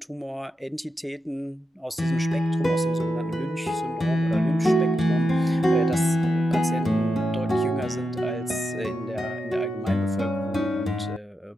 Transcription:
1.98 3.95 E3 medium
2.31 3.32 G#4 soft
2.64 3.19 B4 medium
3.00 4.00 A4 soft
3.32 3.99 B4 medium
3.66 3.99 G#4 soft
4.00 4.93 E3 medium
4.33 4.64 A3 soft
4.65 4.93 A3 soft
4.65 4.93 F#4 medium
4.99 5.89 E3 medium
5.29 5.62 C4 soft
5.63 5.89 C4 soft
5.63 5.90 F#4 medium
5.93 6.81 E3 medium
6.23 6.52 B3 soft
6.53 6.81 B3 medium
6.53 6.81 G#4 medium
6.85 7.79 A2 medium
7.16 7.48 C#4 soft
7.49 7.79 C#4 soft
7.49 7.79 F#4 medium
7.82 9.83 B2 medium
8.17 9.17 F#4 soft
8.50 8.84 D#5 medium
8.85 9.87 C#5 soft
9.18 9.86 D#5 soft
9.51 9.86 F#4 soft
9.87 10.82 G2 medium
10.19 10.53 C#4 soft
10.54 10.82 C#4 soft
10.54 10.82 D#4 medium
10.86 11.16 G#2 medium

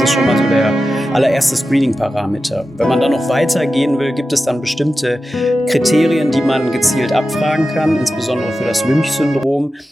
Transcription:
0.00 2.76 B2 medium
0.00 2.80 C#3 medium
0.00 2.76 E3 medium
0.00 0.24 G#3 medium
0.00 2.75 G#3 medium
0.00 1.73 C#4 medium
0.00 2.76 C#4 medium
0.00 2.73 E4 medium
0.00 2.73 B4 medium
0.26 2.73 G#3 medium
2.81 6.81 C#3 medium
2.81 5.32 B3 medium
2.81 6.32 E4 soft
2.81 6.78 B4 medium
5.33 6.84 B3 soft
5.81 6.76 G#3 medium
5.81 6.28 F#4 medium
6.33 6.77 E4 soft
6.33 7.30 G#4 medium
6.83 7.85 C#3 soft
6.83 7.33 G#3 soft
6.83 7.86 D#4 soft
6.83 7.59 E4 soft
7.32 8.38 G#3 soft
7.32 8.31 D#5 medium
7.60 8.11 E4 soft
7.86 8.88 G#2 soft
7.86 9.43 D#4 soft
8.12 9.43 E4 soft
8.35 9.40 G#3 soft
8.35 9.34 C#5 medium
8.63 9.43 G#4 soft
8.88 9.43 C#3 soft

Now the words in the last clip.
ist schon mal so der allererste Screening-Parameter. Wenn man dann noch weitergehen will, gibt es dann bestimmte Kriterien, die man gezielt abfragen kann. Insbesondere für das Lynch-Syndrom